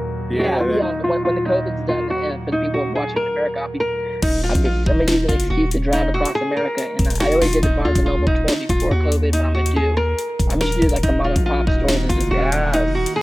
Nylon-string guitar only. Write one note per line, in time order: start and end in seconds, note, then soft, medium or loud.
0.00 0.36 A#4 medium
0.39 0.58 F#4 medium
0.60 0.79 F4 medium
0.82 1.00 D#4 medium
1.04 1.22 F4 medium
1.25 1.43 F4 medium
1.46 1.86 D#4 medium
1.89 2.07 F4 medium
2.10 2.28 F#4 medium
2.52 2.71 D#4 medium
2.74 2.92 F#4 medium
2.95 3.13 G#4 medium
3.16 3.76 A#4 medium
3.80 4.20 A#4 medium
4.22 4.41 D#4 medium
4.43 4.62 F4 medium
4.65 4.83 F4 medium
4.86 5.26 D#4 medium
5.28 5.47 F4 medium
5.50 5.68 F#4 medium
5.93 6.11 D#4 medium
6.14 6.32 F#4 medium
6.35 6.53 G#4 medium
6.57 7.17 A#4 medium
7.20 7.39 F#4 medium
7.41 7.60 F4 medium
7.63 7.81 D#4 medium
7.85 8.03 F4 medium
8.06 8.24 F4 medium
8.27 8.67 D#4 medium
8.70 8.88 F4 medium
8.91 9.09 F#4 medium
9.33 9.51 D#4 medium
9.55 9.73 F#4 medium
9.76 9.94 G#4 medium
9.97 10.57 A#4 medium
10.61 11.01 A#4 medium
11.03 11.22 D#4 medium
11.24 11.43 F4 medium
11.46 11.64 F4 medium
11.67 12.07 D#4 medium
12.09 12.28 F4 medium
12.31 12.49 F#4 medium
12.74 12.92 D#4 medium
12.95 13.13 F#4 medium
13.16 13.21 G#4 medium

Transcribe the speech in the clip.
Yeah, Yeah, I'll be on when, when the COVID's done. Uh, for the people watching in America, I'll be, I'll be, I'm gonna use an excuse to drive across America, and I already did the Barnes and Noble tour before COVID, but I'm gonna do, I'm just do like the mom and pop stores and just kind Yes.